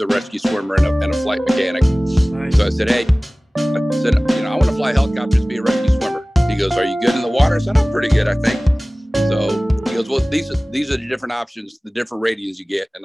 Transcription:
0.09 snare
0.44 snare
0.77 double bass D2, tine electric piano D4 D5, kick, closed hi-hat
1.12 tine electric piano C4 C5, closed hi-hat
1.40 tine electric piano B4
1.46 tine electric piano C4 C5, snare, closed hi-hat
1.81 double bass C2, tine electric piano F3 A3 C4 E4 A4, kick, closed hi-hat
2.17 kick, closed hi-hat
2.52 double bass D2, kick, closed hi-hat
2.88 snare, closed hi-hat
3.09 kick
3.22 closed hi-hat
3.55 tine electric piano D#3 A#3 D4 D5, closed hi-hat
3.90 tine electric piano C4 C5, closed hi-hat
4.12 kick
4.25 tine electric piano C4 C5, snare, closed hi-hat
4.61 tine electric piano A3 A4, kick, closed hi-hat
4.95 tine electric piano G3 A3 D#4, kick, closed hi-hat
5.31 kick, closed hi-hat
5.66 tine electric piano C4 C5, snare, closed hi-hat
5.88 kick
6.01 tine electric piano G4 G5, closed hi-hat
6.36 double bass A#1, tine electric piano F4 F5, kick, closed hi-hat
6.71 tine electric piano F4 F5, closed hi-hat
7.07 snare, closed hi-hat
7.40 double bass A1, tine electric piano A3 C4 D4 D5, kick, closed hi-hat
7.75 tine electric piano D4 D5, kick, closed hi-hat
8.10 double bass A#1, kick, closed hi-hat
8.45 snare, closed hi-hat
8.67 kick
8.80 closed hi-hat
9.14 double bass A1, tine electric piano G3 C#4 E4 C#5, closed hi-hat
9.49 tine electric piano A3 A4, closed hi-hat
9.70 kick
9.77 tine electric piano G#4
9.83 tine electric piano A3 A4, snare, closed hi-hat
10.18 double bass G1, tine electric piano C#4 C#5, kick, closed hi-hat
10.54 kick, closed hi-hat
10.89 double bass A1, tine electric piano G3 C#4 E4, kick, closed hi-hat

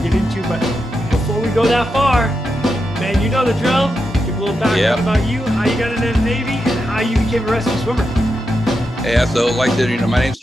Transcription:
Already playing: overdriven electric guitar D2 B2, tonewheel organ C4 E4 F#4 A4
0.12 fingered electric bass D1, overdriven electric guitar D2 A2, kick, open hi-hat
0.43 fingered electric bass A1, overdriven electric guitar D2 A2, open hi-hat
0.61 fingered electric bass D1, overdriven electric guitar D2 B2, snare, open hi-hat
0.93 fingered electric bass A1, overdriven electric guitar D2 B2, open hi-hat
1.11 fingered electric bass G1, overdriven electric guitar G2 D3, tonewheel organ B3 D4 F4 A4, kick, open hi-hat
1.44 fingered electric bass G1, overdriven electric guitar G2 D3, open hi-hat
1.63 fingered electric bass G1, overdriven electric guitar G2 E3, snare, open hi-hat
1.94 fingered electric bass G1, overdriven electric guitar G2 E3, open hi-hat
2.13 fingered electric bass G1, overdriven electric guitar G2 D3, kick, open hi-hat
2.44 fingered electric bass D1, overdriven electric guitar G2 D3, open hi-hat
2.62 fingered electric bass G1, overdriven electric guitar G2 E3, snare, open hi-hat
2.95 overdriven electric guitar G2 E3, open hi-hat
3.14 fingered electric bass G#1, overdriven electric guitar G#2 D#3, tonewheel organ B3 D4 F4 A#4, kick, open hi-hat
3.30 snare
3.46 fingered electric bass G#1, overdriven electric guitar G#2 D#3, open hi-hat
3.64 fingered electric bass G#1, overdriven electric guitar G#2 F3, snare, open hi-hat
3.96 fingered electric bass G#1, overdriven electric guitar G#2 F3, open hi-hat
4.14 fingered electric bass G#1, overdriven electric guitar G#2 D#3, kick, open hi-hat
4.46 fingered electric bass D2, overdriven electric guitar G#2 D#3, open hi-hat
4.64 fingered electric bass G#1, overdriven electric guitar G#2 F3, snare, open hi-hat
4.96 fingered electric bass E1, overdriven electric guitar G#2 F3, open hi-hat
5.14 fingered electric bass D1, overdriven electric guitar D2 A2, tonewheel organ C4 E4 F#4 A4, kick, open hi-hat
5.46 fingered electric bass D1, overdriven electric guitar D2 A2, open hi-hat
5.64 fingered electric bass D1, overdriven electric guitar D2 B2, snare, open hi-hat
5.96 fingered electric bass D1, overdriven electric guitar D2 B2, open hi-hat
6.15 fingered electric bass D1, overdriven electric guitar D2 A2, kick, open hi-hat
6.47 fingered electric bass A1, overdriven electric guitar D2 A2, open hi-hat
6.65 fingered electric bass D1, overdriven electric guitar D2 B2, snare, open hi-hat
6.98 overdriven electric guitar D2 B2, open hi-hat
7.15 fingered electric bass D1, overdriven electric guitar D2 A2, kick, open hi-hat
7.47 fingered electric bass D1, overdriven electric guitar D2 A2, open hi-hat
7.65 fingered electric bass D1, overdriven electric guitar D2 B2, snare, open hi-hat
7.97 fingered electric bass D1, overdriven electric guitar D2 B2, kick, open hi-hat
8.15 fingered electric bass D1, overdriven electric guitar D2 A2, kick, open hi-hat
8.47 fingered electric bass A1, overdriven electric guitar D2 A2, open hi-hat
8.66 fingered electric bass D1, overdriven electric guitar D2 B2, snare, open hi-hat
8.98 fingered electric bass B1, overdriven electric guitar D2 B2, open hi-hat
9.16 fingered electric bass A1, overdriven electric guitar A2 E3, tonewheel organ D4 F4 G#4 C5, kick, open hi-hat
9.32 tonewheel organ C#4 E4 G4 B4
9.47 fingered electric bass A1, overdriven electric guitar A2 E3, open hi-hat
9.66 fingered electric bass A1, overdriven electric guitar A2 F#3, snare, open hi-hat
9.98 fingered electric bass A1, overdriven electric guitar A2 F#3, open hi-hat
10.17 fingered electric bass A1, overdriven electric guitar A2 E3, kick, open hi-hat

